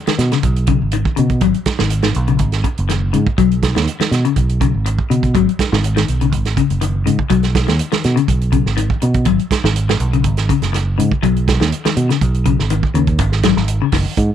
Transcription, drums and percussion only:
0.07 snare, closed hi-hat
0.19 snare, closed hi-hat
0.32 snare, closed hi-hat
0.43 kick, closed hi-hat
0.56 closed hi-hat
0.67 kick, closed hi-hat
0.92 closed hi-hat
1.05 kick
1.17 closed hi-hat
1.30 kick, closed hi-hat
1.41 kick, closed hi-hat
1.54 closed hi-hat
1.66 kick, snare, closed hi-hat
1.79 snare
1.90 closed hi-hat
2.02 snare, closed hi-hat
2.14 closed hi-hat
2.27 closed hi-hat
2.39 kick, closed hi-hat
2.52 snare, closed hi-hat
2.64 kick, closed hi-hat
2.78 closed hi-hat
2.89 snare, closed hi-hat
3.13 closed hi-hat
3.27 kick
3.38 kick, closed hi-hat
3.51 closed hi-hat
3.63 kick, snare, closed hi-hat
3.76 snare, closed hi-hat
3.87 closed hi-hat
4.00 snare, closed hi-hat
4.12 snare, closed hi-hat
4.25 closed hi-hat
4.36 kick, closed hi-hat
4.49 closed hi-hat
4.61 kick, closed hi-hat
4.86 closed hi-hat
4.99 kick
5.11 closed hi-hat
5.23 kick, closed hi-hat
5.35 kick, closed hi-hat
5.49 closed hi-hat
5.59 kick, snare, closed hi-hat
5.73 snare
5.84 closed hi-hat
5.97 snare, closed hi-hat
6.08 closed hi-hat
6.21 closed hi-hat
6.33 kick, closed hi-hat
6.45 snare, closed hi-hat
6.57 kick, closed hi-hat
6.70 closed hi-hat
6.81 closed hi-hat
7.07 closed hi-hat
7.19 kick
7.30 kick, closed hi-hat
7.43 snare, closed hi-hat
7.55 kick, snare, closed hi-hat
7.68 snare, closed hi-hat
7.79 closed hi-hat
7.92 snare, closed hi-hat
8.04 snare, closed hi-hat
8.17 closed hi-hat
8.28 kick, closed hi-hat
8.41 closed hi-hat
8.52 kick, closed hi-hat
8.66 snare
8.77 closed hi-hat
8.90 kick
9.02 closed hi-hat
9.14 kick, closed hi-hat
9.25 kick, closed hi-hat
9.39 closed hi-hat
9.51 kick, snare, closed hi-hat
9.65 snare
9.76 closed hi-hat
9.89 snare, closed hi-hat
10.00 closed hi-hat
10.13 closed hi-hat
10.24 kick, closed hi-hat
10.37 snare, closed hi-hat
10.49 kick, closed hi-hat
10.62 snare, closed hi-hat
10.74 snare, closed hi-hat
11.00 closed hi-hat
11.12 kick
11.23 kick, closed hi-hat
11.36 closed hi-hat
11.48 kick, snare, closed hi-hat
11.61 snare, closed hi-hat
11.72 closed hi-hat
11.85 snare, closed hi-hat
11.97 closed hi-hat
12.10 snare, closed hi-hat
12.21 kick, closed hi-hat
12.34 closed hi-hat
12.45 kick, closed hi-hat
12.59 snare
12.70 closed hi-hat
12.83 kick
12.95 closed hi-hat
13.07 kick, closed hi-hat
13.19 kick, closed hi-hat
13.32 snare
13.43 kick, snare, closed hi-hat
13.57 snare
13.68 closed hi-hat
13.92 kick, snare, open hi-hat
14.17 kick, closed hi-hat

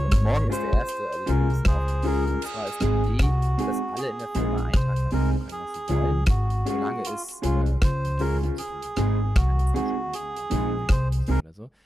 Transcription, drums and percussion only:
0.11 kick, cross-stick, closed hi-hat
0.36 closed hi-hat
0.52 closed hi-hat
0.73 kick
0.89 closed hi-hat
1.12 closed hi-hat
1.27 closed hi-hat
1.50 closed hi-hat
1.65 kick, cross-stick, closed hi-hat
1.88 closed hi-hat
2.02 open hi-hat
2.27 closed hi-hat
2.42 crash
2.67 closed hi-hat
2.80 cross-stick, closed hi-hat
3.04 closed hi-hat
3.19 kick, cross-stick, closed hi-hat
3.42 closed hi-hat
3.59 closed hi-hat
3.97 closed hi-hat
4.19 closed hi-hat
4.35 closed hi-hat
4.58 closed hi-hat
4.74 kick, cross-stick, closed hi-hat
4.96 closed hi-hat
5.11 open hi-hat
5.49 closed hi-hat
5.74 closed hi-hat
5.88 closed hi-hat
6.26 kick, cross-stick, closed hi-hat
6.50 closed hi-hat
6.67 closed hi-hat
7.05 closed hi-hat
7.29 closed hi-hat
7.43 closed hi-hat
7.66 closed hi-hat
7.82 kick, cross-stick, closed hi-hat
8.05 closed hi-hat
8.19 open hi-hat
8.43 closed hi-hat
8.58 closed hi-hat
8.82 closed hi-hat
8.96 cross-stick, closed hi-hat
9.36 kick, cross-stick, closed hi-hat
9.59 closed hi-hat
9.76 closed hi-hat
10.13 closed hi-hat
10.36 closed hi-hat
10.51 closed hi-hat
10.89 kick, cross-stick, closed hi-hat
11.12 closed hi-hat
11.27 open hi-hat

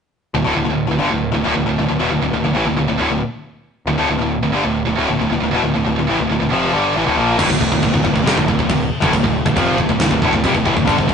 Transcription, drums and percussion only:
7.39 kick, crash
7.50 kick
7.61 kick
7.72 kick
7.83 kick, crash
7.94 kick
8.05 kick
8.16 kick
8.27 snare, crash
8.38 kick
8.48 kick
8.59 kick
8.69 kick, crash
9.02 kick
9.13 kick, crash
9.24 kick
9.46 kick
9.57 kick, crash
9.78 kick
9.89 kick
10.00 snare, crash
10.11 kick
10.22 kick
10.33 kick
10.44 kick, crash
10.55 kick
10.66 kick
10.77 kick
10.88 kick, crash
10.98 kick
11.09 kick

